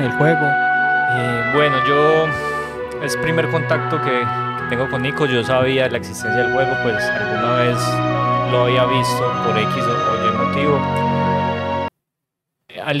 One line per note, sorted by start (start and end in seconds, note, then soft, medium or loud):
0.00 3.00 B3 medium
0.00 5.37 F#4 medium
0.00 0.79 F#4 medium
0.04 2.97 D2 medium
0.04 1.19 F#5 medium
0.76 1.15 A4 medium
1.15 1.51 G#4 medium
1.15 1.56 E5 medium
1.51 2.25 F#4 medium
1.51 2.74 D5 loud
2.26 2.63 A4 medium
2.65 3.79 B4 medium
3.01 4.55 B2 soft
3.01 5.97 B3 medium
3.01 3.79 C#5 medium
3.78 4.59 F#4 medium
3.78 4.60 A4 medium
4.59 5.33 E2 soft
4.59 5.82 G#4 soft
5.41 5.79 E2 soft
5.41 6.00 E4 soft
5.83 6.22 F#2 soft
6.20 9.20 B1 medium
6.20 9.21 B2 medium
6.20 9.20 B3 medium
6.20 11.88 F#4 medium
6.20 6.94 F#4 medium
6.20 9.20 D#5 medium
6.20 6.95 F#5 medium
6.20 7.00 F#6 medium
6.97 7.16 G#4 medium
6.97 7.18 G#5 medium
6.97 7.19 G#6 medium
7.18 7.37 F#4 medium
7.18 7.37 F#5 medium
7.18 7.37 F#6 medium
7.36 7.74 E4 medium
7.36 7.75 E5 medium
7.36 7.72 E6 medium
7.72 8.12 D#4 medium
7.72 8.11 D#5 medium
7.72 8.50 F#5 medium
7.72 8.12 D#6 medium
8.11 8.87 C#4 medium
8.11 8.87 C#5 medium
8.11 8.85 C#6 medium
8.48 8.88 E5 medium
8.85 9.25 B3 medium
8.85 9.24 B4 medium
8.85 9.25 D#5 medium
8.85 9.24 B5 medium
9.23 11.88 F#1 medium
9.23 11.88 F#2 medium
9.23 11.88 C#4 medium
9.23 11.88 C#5 medium
9.23 10.36 D#5 medium
9.23 9.62 F#5 medium
9.23 10.37 D#6 medium
9.27 10.38 D#3 medium
9.60 9.99 C#5 medium
9.97 10.37 E5 medium
10.35 10.73 C#4 medium
10.35 10.74 C#5 medium
10.35 11.88 D#5 medium
10.35 10.75 C#6 medium
10.73 11.85 A#3 medium
10.73 11.85 A#4 medium
10.73 11.85 A#5 medium